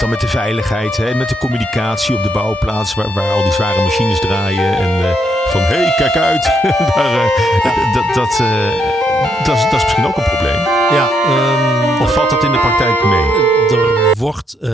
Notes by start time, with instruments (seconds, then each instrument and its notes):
Already playing: violin D#5
0.14 violin D5
0.61 violin C5
0.84 violin D5
1.08 violin D#5
1.54 violin F5
1.77 violin D5
2.71 violin A5
3.18 violin C5
3.65 violin C5
3.88 violin A#4
4.34 violin A4
4.57 violin A#4 G5
4.79 violin F5
5.02 violin C5 E5
5.26 violin F5
5.50 violin D5
5.74 violin E5
6.22 violin F5
6.45 violin E5 G5
6.69 violin D5
6.91 violin A#5
7.15 violin C5
7.37 violin A#4
7.60 violin A4
8.09 violin G4
8.31 violin A4 A5
8.56 violin A#4
8.79 violin G5
9.01 violin C5
9.24 violin A4 F5
9.49 violin E5
9.72 violin F5
9.95 violin G5
10.18 violin D5 F5
10.64 viola F4, violin G5
10.88 violin A5
11.11 viola F4, violin A#5
11.36 viola D#4
11.82 viola D4
12.05 viola D#4, violin C5 C6
12.31 violin A#4
12.53 viola F4, violin A4
12.78 violin A#4
13.02 viola G4
13.26 viola A4
13.72 viola A#4
13.96 viola A4, violin C5 A5
14.05 violin A#5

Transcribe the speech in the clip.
dan met de veiligheid? Hè? Met de communicatie op de bouwplaats, waar, waar al die zware machines draaien. En eh, van hé, hey, kijk uit. daar, Ja. dat, dat, dat, is, dat is misschien ook een probleem. Ja, ehm, Of dat- valt dat in de praktijk mee? Er wordt